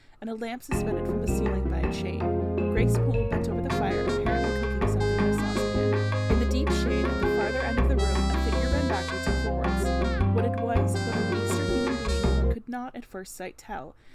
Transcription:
0.71 upright bass F1, nylon-string guitar C3 F3 G#3 C4 F4, high bongo, claves
0.91 nylon-string guitar F3 G#3 C4 F4, grand piano G#3 G#4 C5
1.09 nylon-string guitar F3 G#3 C4 F4, high bongo
1.28 upright bass C2, nylon-string guitar F3 G#3 C4 F4, grand piano G3 G4 A#4, claves
1.46 muted nylon-string guitar stroke, high bongo
1.65 grand piano E3 E4 E5
1.83 upright bass F2, nylon-string guitar E3 A#3 C4 E4, grand piano G3 G4 A#4, high bongo, low bongo, claves
2.20 nylon-string guitar C3 F3 G#3 C4 F4, grand piano F3 F4 F5, high bongo
2.39 nylon-string guitar F3 G#3 C4 F4, high bongo
2.58 nylon-string guitar F3 G#3 C4 F4, grand piano G#3 G#4 C5, high bongo, claves
2.76 upright bass A#1, nylon-string guitar F3 G#3 C4 F4, high bongo
2.95 grand piano A#3 A#4 C#5, muted nylon-string guitar stroke, high bongo
3.13 upright bass G1, grand piano A#3 A#4 C#5, claves
3.31 upright bass F1, nylon-string guitar F3 A#3 C#4 F4, high bongo, low bongo
3.51 grand piano F3 F4 F5, high bongo
3.69 nylon-string guitar C3 D#3 G#3 C4 F4, grand piano F3 F4 F5, muted trumpet F4, high bongo, high timbale
3.88 nylon-string guitar D#3 G#3 C4 F4, grand piano G#3 G#4 C5, muted trumpet G#4
4.07 nylon-string guitar D#3 G#3 C4 F4, muted trumpet A#4, high bongo, high timbale, low timbale
4.25 upright bass C2, nylon-string guitar D#3 G#3 C4 F4, grand piano F3 F4 F5, muted trumpet C5, high timbale
4.44 grand piano G#3 G#4 C5, muted nylon-string guitar stroke, high bongo
4.62 grand piano G#3 G#4 C5, high timbale
4.81 upright bass G#1, nylon-string guitar D#3 G#3 C4 F4, high bongo, low bongo, high timbale, low timbale
5.00 grand piano G#3 G#4 G#5, muted trumpet C5
5.18 nylon-string guitar D#3 G#3 C4 D#4 G#4, grand piano G#3 G#4 G#5, high bongo, high timbale
5.37 nylon-string guitar G#3 C4 D#4 G#4, muted trumpet G#4, high bongo, high timbale
5.55 nylon-string guitar G#3 C4 D#4 G#4, grand piano C4 C5 D#5, high bongo, high timbale, low timbale
5.74 upright bass G#2, nylon-string guitar G#3 C4 D#4 G#4, grand piano C4 C5 D#5, high bongo
5.93 muted trumpet G4, muted nylon-string guitar stroke, high bongo, high timbale
6.11 grand piano C4 C5 D#5, muted trumpet G#4, high timbale
6.30 upright bass C#2, nylon-string guitar G#3 C4 D#4 G#4, high bongo, low bongo, low timbale
6.48 grand piano C4 C5 C#5, high bongo
6.67 nylon-string guitar C#3 F3 G#3 C4 F4, grand piano G#3 G#4 G#5, muted trumpet F4, high bongo, high timbale
6.86 grand piano C3 C5 C#5, nylon-string guitar F3 G#3 C4 F4, muted trumpet G#4
7.04 nylon-string guitar F3 G#3 C4 F4, muted trumpet A#4, high bongo, high timbale, low timbale
7.22 upright bass C#2, nylon-string guitar F3 G#3 C4 F4, grand piano G#3 G#4 G#5, muted trumpet C5, high timbale
7.41 grand piano C4 C5 C#5, muted nylon-string guitar stroke, high bongo
7.59 grand piano C3 C5 C#5, high timbale
7.78 upright bass C2, nylon-string guitar F3 G#3 C4 F4, high bongo, low bongo, high timbale, low timbale
7.97 grand piano G3 G4 G5, muted trumpet E5
8.15 nylon-string guitar C3 E3 G3 C4 E4, grand piano G3 G4 G5, high bongo, high timbale
8.34 nylon-string guitar E3 G3 C4 E4, muted trumpet E4, high bongo, high timbale
8.52 nylon-string guitar E3 G3 C4 E4, grand piano C4 C5 E5, high bongo, high timbale, low timbale
8.71 upright bass E2, nylon-string guitar E3 G3 C4 E4, grand piano C4 C5 E5, high bongo
8.90 muted trumpet G4, muted nylon-string guitar stroke, high bongo, high timbale
9.08 grand piano C4 C5 E5, muted trumpet C5, high timbale
9.26 upright bass C2, nylon-string guitar E3 G3 C4 E4, high bongo, low bongo, low timbale
9.46 grand piano C4 C5 F5, high bongo
9.63 nylon-string guitar C3 F3 G3 C4 G4, grand piano G3 G4 G5, muted trumpet F4, high bongo, high timbale
9.81 nylon-string guitar F3 G3 C4 G4, grand piano C4 C5 F5, muted trumpet G#4
10.01 nylon-string guitar F3 G3 C4 G4, muted trumpet A#4, high bongo, high timbale, low timbale
10.20 upright bass G2, nylon-string guitar F3 G3 C4 G4, grand piano G3 G4 G5, high timbale
10.38 grand piano C4 C5 F5, muted nylon-string guitar stroke, high bongo
10.58 grand piano C4 C5 F5, high timbale
10.75 upright bass G2, nylon-string guitar F3 G3 C4 G4, high bongo, low bongo, high timbale, low timbale
10.94 grand piano G3 G4 G5, muted trumpet C5
11.12 nylon-string guitar C#3 F3 A#3 F4 G4, grand piano G3 G4 G5, high bongo, high timbale
11.31 nylon-string guitar F3 A#3 F4 G4, muted trumpet A#4, high bongo, high timbale
11.50 nylon-string guitar F3 A#3 F4 G4, grand piano A#3 A#4 C#5, high bongo, high timbale, low timbale
11.68 upright bass C#2, nylon-string guitar F3 A#3 F4 G4, grand piano A#3 A#4 C#5, high bongo
11.87 muted trumpet G#4, muted nylon-string guitar stroke, high bongo, high timbale
12.05 upright bass C#2, grand piano A#3 A#4 C#5, muted trumpet A#4, high timbale
12.24 upright bass C2, nylon-string guitar F3 A#3 F4 G4, high bongo, low bongo, low timbale
12.42 grand piano A#3 A#4 C5, high bongo

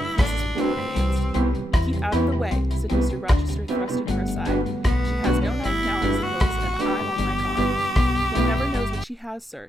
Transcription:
Already playing: tine electric piano D3 G3 A3 F#4 B4, tenor saxophone E4
0.00 tonewheel organ G2
0.18 fingered electric bass A1, clean electric guitar A3, tenor saxophone D4, kick, cross-stick, closed hi-hat
0.38 tonewheel organ G2 D3, closed hi-hat
0.56 clean electric guitar A3 D4 F#4 B4, tonewheel organ A3 B3 F#4, tenor saxophone C4, closed hi-hat
0.76 tonewheel organ G2 D3
0.94 fingered electric bass C2, tine electric piano E3 G3 B4, clean electric guitar C4, closed hi-hat
0.98 tine electric piano C4 F#4
1.07 tine electric piano G4
1.16 tonewheel organ C3 G3, closed hi-hat
1.34 fingered electric bass C2, clean electric guitar B3 C4 E4 G4 B4, tonewheel organ B3 C4 E4, closed hi-hat
1.55 tonewheel organ C3 G3, closed hi-hat
1.73 fingered electric bass E2, clean electric guitar E4, kick, cross-stick, closed hi-hat
1.93 tonewheel organ C3 G3, closed hi-hat
2.12 fingered electric bass E2, clean electric guitar B3 E4 G4 B4, tonewheel organ B3 C4 E4, cross-stick, closed hi-hat
2.34 tonewheel organ C3 G3
2.51 fingered electric bass C2, clean electric guitar C4, closed hi-hat
2.71 tonewheel organ C3 G3, closed hi-hat
2.90 fingered electric bass C2, clean electric guitar B3 C4 E4 G4 B4, tonewheel organ B3 C4 E4, closed hi-hat
3.10 tonewheel organ C3 G3, closed hi-hat
3.28 fingered electric bass D2, clean electric guitar D4, kick, cross-stick, closed hi-hat
3.49 tonewheel organ C3 G3, closed hi-hat
3.68 clean electric guitar B3 E4 G4 B4, tonewheel organ B3 C4 E4, closed hi-hat
3.89 tonewheel organ C3 G3, clean electric guitar B3 E4 G4 B4
4.05 fingered electric bass G1, tine electric piano D3 G3 A3, clean electric guitar G3, closed hi-hat
4.09 tine electric piano B3 F#5
4.28 tonewheel organ G2 D3, closed hi-hat
4.45 fingered electric bass G1, clean electric guitar G3 A3 D4 F#4 B4, tonewheel organ A3 B3 F#4, closed hi-hat
4.66 tonewheel organ G2 D3, closed hi-hat
4.84 fingered electric bass B1, clean electric guitar B3, tenor saxophone B3, kick, cross-stick, closed hi-hat
5.04 tonewheel organ G2 D3, closed hi-hat
5.23 fingered electric bass B1, tonewheel organ A3 B3 F#4, clean electric guitar A3 B3 D4 F#4 B4, tenor saxophone F#4, closed hi-hat
5.41 tonewheel organ G2 D3, tenor saxophone C#4
5.45 tenor saxophone D4
5.63 fingered electric bass G1, clean electric guitar G3, tenor saxophone E4, closed hi-hat
5.82 tonewheel organ G2 D3, closed hi-hat
6.01 fingered electric bass G1, clean electric guitar G3 A3 D4 F#4 B4, tonewheel organ A3 B3 F#4, closed hi-hat
6.21 tonewheel organ G2 D3, tenor saxophone F#4
6.40 fingered electric bass A1, clean electric guitar A3, kick, cross-stick, closed hi-hat
6.60 tonewheel organ G2 D3, closed hi-hat
6.79 tonewheel organ A3 B3 F#4, clean electric guitar A3 D4 F#4 B4, tenor saxophone G4, closed hi-hat
7.00 tonewheel organ G2 D3
7.16 fingered electric bass G1, tine electric piano E3 G3 B3, clean electric guitar G3, closed hi-hat
7.20 tine electric piano D4 G4
7.38 tonewheel organ G2 D3, closed hi-hat
7.56 fingered electric bass G1, tonewheel organ G3 B3 E4, clean electric guitar G3 B3 E4 G4 B4, closed hi-hat
7.78 tonewheel organ G2 D3
7.96 fingered electric bass B1, clean electric guitar B3, kick, cross-stick, closed hi-hat
8.16 tonewheel organ G2 D3, closed hi-hat
8.35 fingered electric bass B1, tonewheel organ G3 B3 E4, clean electric guitar B3 E4 G4 B4, tine electric piano E5, closed hi-hat
8.55 tonewheel organ G2 D3
8.74 fingered electric bass G1, clean electric guitar G3, tine electric piano G5, closed hi-hat
8.93 tonewheel organ G2 D3, closed hi-hat

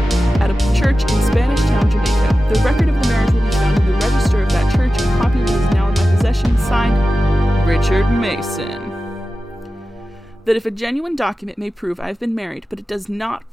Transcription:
Already playing: synth drone G2, analog synth pad D4 F4 A#4, downlifter
0.11 detuned saw bass A#1, open hi-hat
0.35 kick, mid tom
0.60 detuned saw bass A#1, open hi-hat
0.84 analog synth pad D#4 G#4 A#4 C5 G5, kick
1.08 detuned saw bass G#1, open hi-hat
1.33 kick, mid tom
1.57 detuned saw bass G#1, open hi-hat
1.81 kick
2.06 detuned saw bass G#1, open hi-hat
2.30 kick
2.55 detuned saw bass G#1, mid tom, open hi-hat
2.79 analog synth pad G3 F4 A#4 D5, kick
3.03 detuned saw bass G1, open hi-hat
3.28 kick
3.52 detuned saw bass G1, open hi-hat
3.77 kick
4.01 detuned saw bass G1, open hi-hat
4.25 kick, mid tom
4.50 detuned saw bass G1, open hi-hat
4.74 analog synth pad F3 G#4 D#5, kick
4.99 detuned saw bass F1, open hi-hat
5.23 kick, mid tom
5.47 detuned saw bass F1, open hi-hat
5.72 kick
5.96 detuned saw bass F2, open hi-hat
6.20 kick
6.45 detuned saw bass G1, synth drone G2, analog synth pad G3 F4 A#4 D5 G5, kick, impact

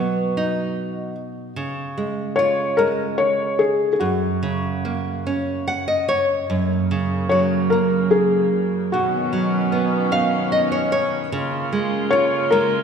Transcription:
Already playing: nylon-string guitar B2 F#3 B3, felt piano F#4
0.37 nylon-string guitar D#4
1.56 nylon-string guitar C#3
1.98 nylon-string guitar G#3
2.36 nylon-string guitar F4, felt piano C#5
2.77 nylon-string guitar G#3, felt piano A#4
3.18 felt piano C#5
3.59 felt piano G#4
3.93 felt piano G#4
4.00 nylon-string guitar F#2, felt piano F#4
4.43 nylon-string guitar C#3
4.85 nylon-string guitar A#3
5.27 nylon-string guitar C#4
5.68 nylon-string guitar F#5
5.88 nylon-string guitar D#5
6.08 nylon-string guitar C#5
6.48 string section F#2 C#3 A#3, nylon-string guitar F#2
6.91 nylon-string guitar C#3
7.29 nylon-string guitar F#3, felt piano C#5
7.70 nylon-string guitar A#3, felt piano A#4
8.11 felt piano G#4
8.92 nylon-string guitar B2, string section D#3 B3 C#4, felt piano F#4
9.33 nylon-string guitar F#3
9.72 nylon-string guitar B3
10.12 nylon-string guitar D#4 F5
10.52 nylon-string guitar D#5
10.72 nylon-string guitar C#5
10.92 nylon-string guitar C#5
11.32 string section C#3 A#3 F4, nylon-string guitar C#3
11.72 nylon-string guitar G#3
12.11 nylon-string guitar F4, felt piano C#5
12.51 nylon-string guitar G#3, felt piano A#4

